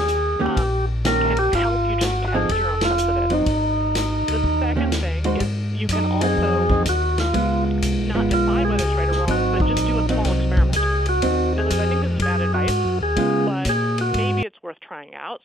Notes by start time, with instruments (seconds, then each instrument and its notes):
Already playing: tonewheel organ D#2 G#4
0.08 hi-hat pedal
0.39 tonewheel organ D#2 G4, hollow-body jazz guitar D#3 A#3 C#4 G4
0.57 tonewheel organ A#1, kick, ride
1.05 hollow-body jazz guitar D#3 A#3 C#4 G4, tonewheel organ A#4, snare, hi-hat pedal, ride
1.37 tonewheel organ G4, ride
1.53 tonewheel organ G#1 F4, kick, ride
2.01 tonewheel organ F#4, snare, hi-hat pedal, ride
2.28 tonewheel organ F#4
2.34 hollow-body jazz guitar F3 C4 D#4 A4, tonewheel organ G#4
2.49 tonewheel organ F1 A4, kick, ride
2.81 tonewheel organ F4, snare, ride
2.98 hi-hat pedal
3.30 hollow-body jazz guitar F#3 C4 D#4, tonewheel organ D#4, ride
3.46 tonewheel organ G#1, kick, ride
3.95 snare, hi-hat pedal, ride
4.28 tonewheel organ D2, ride
4.44 tonewheel organ D#2, kick
4.76 hollow-body jazz guitar D#3 A#3 C#4 G4
4.92 snare, hi-hat pedal, ride
5.24 hollow-body jazz guitar G#3 D#4 F#4 C5, ride
5.40 tonewheel organ G#2, kick, ride
5.89 tonewheel organ F#2 D#4, kick, hi-hat pedal, ride
6.21 hollow-body jazz guitar F#3 C4 D#4, tonewheel organ G#4, ride
6.37 tonewheel organ F2, kick
6.70 hollow-body jazz guitar F#3 C4 D#4, kick
6.86 tonewheel organ D#2 F#4, kick, hi-hat pedal, ride
7.18 tonewheel organ F4, snare, ride
7.34 tonewheel organ C#2, hollow-body jazz guitar G#3 B3 F4, kick, ride
7.82 tonewheel organ C2, kick, hi-hat pedal, ride
7.99 tonewheel organ B1
8.14 tonewheel organ G#1, hollow-body jazz guitar G#3 B3 F4
8.31 tonewheel organ B1 F4, kick, ride
8.65 tonewheel organ G#4
8.79 tonewheel organ C#2, kick, hi-hat pedal, ride
9.11 snare
9.28 tonewheel organ G#1 F#4, hollow-body jazz guitar F#3 C4 D#4, kick, ride
9.60 tonewheel organ D#4, kick
9.76 tonewheel organ A#1, kick, hi-hat pedal, ride
10.09 hollow-body jazz guitar F#3 C4 D#4, ride
10.25 tonewheel organ C2, kick, snare, ride
10.57 kick
10.73 tonewheel organ C#2 G#4, kick, hi-hat pedal, ride
11.06 tonewheel organ F#4, ride
11.22 tonewheel organ D#2, hollow-body jazz guitar C4 D#4, kick, ride
11.58 tonewheel organ G#4
11.70 tonewheel organ F2, kick, hi-hat pedal, ride
12.20 tonewheel organ F#2 G#4, kick, ride
12.54 tonewheel organ F#4
12.68 tonewheel organ G#2, kick, hi-hat pedal, ride
12.84 tonewheel organ F#2
13.01 tonewheel organ D#2 G#4
13.17 tonewheel organ C#3, hollow-body jazz guitar G#3 B3 F4, kick, ride
13.65 tonewheel organ A#2, kick, hi-hat pedal, ride
13.69 tonewheel organ G#4
13.98 tonewheel organ F#4, ride
14.14 tonewheel organ G#2, kick, ride